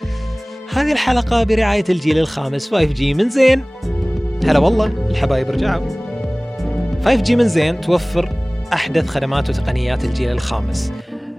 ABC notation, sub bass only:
X:1
M:4/4
L:1/8
Q:"Swing 16ths" 1/4=87
K:Ador
V:1 name="Sub bass" clef=bass
A,,, z2 B,,,2 z3 | G,,, z2 A,,,2 B,,,2 z | G,,, z2 A,,,2 z2 G,,, | A,,, z2 B,,,2 C,,2 z |]